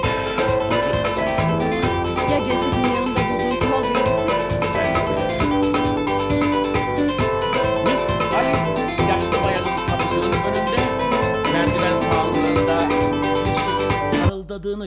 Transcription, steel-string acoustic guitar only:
\new Staff \with { instrumentName = "Steel-string acoustic guitar" } { \time 4/4 \key c \major \tempo 4 = 134 << { g8 a4 c'8 a8 e'8 c'8 a8 | r8 g4 c'8 g8 c'8 c'8 g8~ | g8 a4 c'8 a8 e'4. | r8 b4 d'8 b8 g'8 d'8 b8 |
r8 g16 a8. c'8 a8 e'8 c'8 a8 | <f g c'>8 g4 c'8 g8 c'8 c'8 g8~ | g8 a4 c'8 a8 e'8 c'8 a8 | r8 b4 d'8 b8 g'8 d'8 b8 | } \\ { r2 g,4 e4 | f,4 f4 c4 f4 | c4 e4 g,4 b,8 a,8 | g,4 d4 g,4 d4 |
c4 e4 g,4 e4 | f,4 f4 c4 f4 | c4 e4 g,2 | g,4 d4 g,4 d4 | } >> }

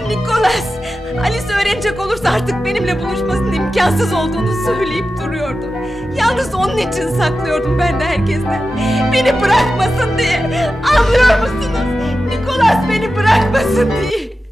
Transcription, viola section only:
\new Staff \with { instrumentName = "Viola section" } { \time 2/4 \key e \minor \tempo 4 = 111 dis''4 e''4 | dis''4. r8 | e8 g4.~ | g2 |
a8 fis8 e8 g8 | fis4. r8 | r4 fis'4 | e'4 g'4 |
c''4 b'8 a'8 | g'4. r8 | \key g \major b4 e'4 | d'8 c'4. |
b4 d'4 | }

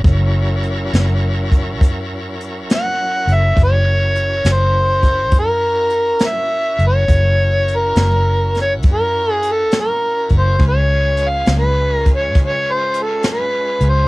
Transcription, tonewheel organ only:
\new Staff \with { instrumentName = "Tonewheel organ" } { \time 12/8 \key fis \mixolydian \tempo 4. = 68 <fis cis' e' ais'>1. | <d' eis' g' b'>8 <cis' e' fis' ais'>1~ <cis' e' fis' ais'>4. | <cis' e' fis' ais'>1. | <gis cis' eis' b'>1. | }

